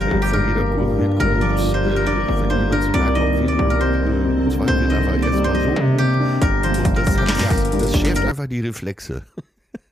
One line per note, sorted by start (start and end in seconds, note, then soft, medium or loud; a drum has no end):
0.00 0.33 G2 medium
0.00 0.77 F3 medium
0.00 2.90 G3 medium
0.00 8.31 A#3 medium
0.00 2.90 F4 medium
0.00 0.21 G4 medium
0.00 2.90 A#4 medium
0.00 0.33 A#4 medium
0.00 1.66 C5 medium
0.00 0.37 D#5 medium
0.11 1.00 G1 loud
0.11 1.20 G3 medium
0.22 2.57 G4 medium
0.33 0.76 G2 medium
0.33 1.20 A#4 medium
0.55 1.64 A#3 medium
0.77 1.19 G2 medium
0.98 1.19 G2 loud
0.98 2.07 D4 medium
1.20 2.25 G1 loud
1.20 1.62 G2 medium
1.20 1.96 A#4 loud
1.41 2.50 F3 medium
1.41 2.06 D5 medium
1.63 2.05 G2 medium
1.74 2.49 C5 medium
1.85 2.94 G3 medium
1.96 2.72 A#4 medium
2.06 2.49 G2 medium
2.06 2.93 D5 medium
2.29 2.91 G1 loud
2.29 2.94 A#3 medium
2.50 2.94 G2 medium
2.50 3.80 C5 medium
2.72 2.94 D4 medium
2.72 3.70 A#4 medium
2.94 3.39 C2 loud
2.94 6.38 C3 medium
2.94 3.36 C3 medium
2.94 6.38 C4 medium
2.94 3.21 D5 loud
2.94 6.38 D#5 medium
3.15 4.24 D#3 medium
3.15 3.54 D#5 medium
3.37 3.58 D2 loud
3.37 3.79 C3 medium
3.48 4.96 D5 medium
3.59 4.64 C2 loud
3.59 4.68 G3 medium
3.70 5.82 A#4 medium
3.80 4.23 C3 medium
3.80 4.67 C5 medium
4.02 5.11 C4 medium
4.24 4.66 C3 medium
4.46 5.55 D3 medium
4.67 5.72 C2 loud
4.67 5.10 C3 medium
4.67 5.44 C5 loud
4.89 5.98 D#3 medium
4.89 5.28 D#5 medium
5.11 5.53 C3 medium
5.22 5.61 D5 medium
5.33 6.42 G3 medium
5.44 6.63 C5 medium
5.55 5.97 C3 medium
5.55 7.33 D#5 medium
5.76 6.39 C3 loud
5.76 6.42 C4 medium
5.98 6.42 C3 medium
5.98 7.17 G4 medium
6.20 6.42 D4 medium
6.42 6.83 G1 loud
6.42 6.83 G2 medium
6.42 8.31 G3 medium
6.42 8.31 F4 medium
6.42 8.31 A#4 medium
6.42 6.96 A#4 loud
6.42 kick loud
6.42 closed hi-hat medium
6.63 7.72 F3 medium
6.63 8.31 C5 medium
6.63 closed hi-hat soft
6.74 closed hi-hat medium
6.85 7.06 G1 loud
6.85 7.27 G2 medium
6.85 kick loud
6.85 closed hi-hat medium
6.96 7.29 A#4 medium
7.07 7.41 G1 loud
7.07 8.16 G3 medium
7.07 kick loud
7.07 closed hi-hat medium
7.18 8.31 G4 medium
7.28 7.71 G2 medium
7.28 8.15 A#4 medium
7.28 snare loud
7.28 clap loud
7.28 closed hi-hat soft
7.39 7.50 G2 medium
7.39 snare loud
7.39 clap medium
7.39 closed hi-hat medium
7.50 7.92 G1 loud
7.50 8.31 A#3 medium
7.50 kick medium
7.50 closed hi-hat medium
7.58 closed hi-hat medium
7.65 closed hi-hat medium
7.72 8.14 G2 medium
7.72 closed hi-hat medium
7.79 closed hi-hat medium
7.83 closed hi-hat medium
7.87 closed hi-hat medium
7.94 8.31 G1 loud
7.94 8.31 D4 medium
7.94 kick loud
7.94 closed hi-hat medium
8.05 snare medium
8.05 closed hi-hat medium
8.16 8.31 G2 medium
8.16 8.31 A#4 loud
8.16 closed hi-hat medium